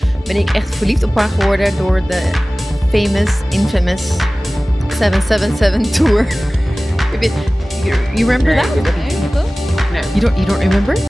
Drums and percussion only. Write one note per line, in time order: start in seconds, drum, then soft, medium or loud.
0.03 kick loud
0.03 cross-stick medium
0.26 open hi-hat loud
0.38 cross-stick soft
0.49 kick loud
0.49 clap loud
0.73 cross-stick medium
0.73 open hi-hat loud
0.85 kick medium
0.96 kick loud
1.08 mid tom medium
1.19 cross-stick medium
1.19 clap medium
1.19 open hi-hat loud
1.42 kick loud
1.42 clap loud
1.55 cross-stick soft
1.66 open hi-hat loud
1.89 kick loud
1.89 cross-stick medium
2.12 open hi-hat loud
2.24 cross-stick soft
2.24 open hi-hat medium
2.35 kick loud
2.35 clap loud
2.59 cross-stick medium
2.59 open hi-hat loud
2.71 kick medium
2.82 kick loud
2.94 mid tom medium
3.05 cross-stick medium
3.05 open hi-hat loud
3.28 kick loud
3.28 clap loud
3.41 cross-stick soft
3.52 mid tom medium
3.52 open hi-hat loud
3.75 kick loud
3.75 cross-stick medium
3.98 open hi-hat loud
4.10 cross-stick soft
4.21 kick loud
4.21 clap loud
4.45 cross-stick medium
4.45 open hi-hat loud
4.57 kick medium
4.68 kick loud
4.80 mid tom medium
4.91 cross-stick medium
4.91 clap medium
4.91 open hi-hat loud
5.14 kick loud
5.14 clap loud
5.27 cross-stick soft
5.38 open hi-hat loud
5.61 kick loud
5.61 cross-stick medium
5.84 open hi-hat loud
5.96 cross-stick soft
5.96 open hi-hat medium
6.07 kick loud
6.07 clap loud
6.31 cross-stick medium
6.31 open hi-hat loud
6.43 kick medium
6.54 kick loud
6.54 ride medium
6.66 mid tom loud
6.77 cross-stick medium
6.77 open hi-hat loud
6.77 ride medium
6.89 ride soft
7.00 kick loud
7.00 snare loud
7.00 clap loud
7.00 ride medium
7.12 cross-stick soft
7.12 ride soft
7.24 mid tom medium
7.24 open hi-hat loud
7.24 ride medium
7.47 kick loud
7.47 cross-stick medium
7.47 ride medium
7.59 snare soft
7.70 open hi-hat loud
7.70 ride medium
7.83 cross-stick soft
7.83 snare soft
7.93 kick loud
7.93 snare loud
7.93 clap loud
7.93 ride medium
8.06 ride soft
8.17 cross-stick medium
8.17 snare soft
8.17 open hi-hat loud
8.17 ride medium
8.29 kick medium
8.29 snare medium
8.40 kick loud
8.40 ride medium
8.52 mid tom medium
8.63 cross-stick medium
8.63 clap medium
8.63 open hi-hat loud
8.63 ride medium
8.86 kick loud
8.86 snare loud
8.86 clap loud
8.86 ride medium
8.99 cross-stick soft
9.10 open hi-hat loud
9.10 ride medium
9.33 kick loud
9.33 cross-stick medium
9.33 open hi-hat medium
9.45 snare soft
9.56 open hi-hat loud
9.56 ride medium
9.68 cross-stick soft
9.68 snare soft
9.68 open hi-hat medium
9.79 kick loud
9.79 snare loud
9.79 clap loud
9.79 ride medium
10.02 cross-stick medium
10.02 open hi-hat loud
10.02 ride medium
10.15 kick medium
10.15 snare soft
10.26 kick loud
10.26 ride medium
10.38 mid tom medium
10.49 cross-stick medium
10.49 open hi-hat loud
10.49 ride medium
10.61 ride soft
10.72 kick loud
10.72 snare loud
10.72 clap loud
10.72 ride medium
10.85 cross-stick soft
10.85 ride soft
10.96 mid tom medium
10.96 open hi-hat loud
10.96 ride medium